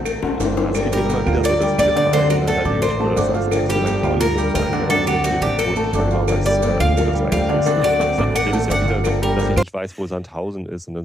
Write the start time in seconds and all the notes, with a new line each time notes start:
Already playing: A1
0.05 muted nylon-string guitar stroke, cowbell, claves, maracas
0.22 A1 A3 C4 F#4, high bongo
0.39 G1 D3 A3 C4 F#4, cowbell, low bongo, maracas
0.57 low bongo, maracas
0.74 D3 F3 A#3 D4 G4, cowbell, claves, maracas
0.92 G3 A#3 D4 G4 A#4 G5, maracas
1.09 D3 F3 A#3 D4 G4, cowbell, maracas
1.27 D2 F3 F4 F5, claves, maracas
1.44 D5, muted nylon-string guitar stroke, cowbell, maracas
1.61 G3 A#3 D4 G4 G5, maracas
1.78 D2 D3 F3 A#3 D4 G4 D5, cowbell, claves, maracas
1.95 D3 A#3 D4 G4 D5, cowbell, maracas
2.13 D3 A3 C4 D4 F#4 C5 D5, cowbell, maracas
2.30 F#3 A3 C4 F#4 A#4 F#5, claves, maracas
2.47 D3 A3 C4 F#4 A4, cowbell, maracas
2.65 A1 D4 D5 D6, cowbell, maracas
2.82 C5, muted nylon-string guitar stroke, cowbell, claves, maracas
2.99 A3 C4 F#4 A4 A5
3.16 G1 D3 A3 C4 D4 F#4 D5 D6, cowbell, maracas
3.33 F3 A3 C4 F4 F#4 F5, maracas
3.51 D3 F3 A#3 D4 G4, cowbell, claves, maracas
3.68 G3 A#3 D4 G4 G5, maracas
3.85 D3 F3 A#3 D4 G4, cowbell, maracas
4.03 D2 F3 F4 F5, claves, maracas
4.20 A#4, muted nylon-string guitar stroke, cowbell, maracas
4.37 G3 A#3 D4 G4 G5, maracas
4.54 D2 D3 F3 A#3 D4 G4 A#4, cowbell, claves, maracas
4.71 D3 A#3 D4 G4 D5, cowbell, maracas
4.89 D3 A3 C4 D4 F#4 A4 D5, cowbell, maracas
5.06 F#3 A3 C4 F#4 G4 F#5, claves, maracas
5.23 D3 A3 C4 F#4, cowbell, maracas
5.41 A1 D4 G4 D5 D6, cowbell, maracas
5.58 A4, muted nylon-string guitar stroke, cowbell, claves, maracas
5.75 A3 C4 F#4 A4 A5, maracas
5.93 G1 D3 A3 C4 D4 F#4 D5 D6, cowbell, maracas
6.10 F3 A3 C4 F4 F#4 F5, maracas
6.28 D3 F3 A#3 D4 G4, cowbell, claves, maracas
6.45 G3 A#3 D4 G4 D5 G5, maracas
6.62 D3 F3 A#3 D4 G4, cowbell, maracas
6.80 D2 F3 F4 F5, claves, maracas
6.97 muted nylon-string guitar stroke, cowbell, maracas
7.14 G3 A#3 D4 G4 G5
7.31 D2 D3 F3 A#3 D4 G4 F5, cowbell, claves, maracas
7.48 D3 A#3 D4 G4 D5, cowbell, maracas
7.66 D3 A3 C4 D4 F#4 D5, cowbell, maracas
7.83 F#3 A3 C4 F#4 D5 F#5, claves
8.00 D3 A3 C4 F#4, cowbell, maracas
8.18 A1 D4 D5 D6, cowbell, maracas
8.35 F#5, muted nylon-string guitar stroke, cowbell, claves, maracas
8.52 A3 C4 F#4 A4 A5, maracas
8.69 G1 D3 A3 C4 D4 F#4 D5 F#5 D6, cowbell, maracas
8.87 F3 A3 C4 F4 F#4 F5, maracas
9.04 D3 F3 A#3 D4 G4, cowbell, claves, maracas
9.21 G3 A#3 D4 G4 A#4 G5
9.39 D3 F3 A#3 D4 G4, cowbell, maracas
9.56 G2 F3 F4 C5 F5, claves, maracas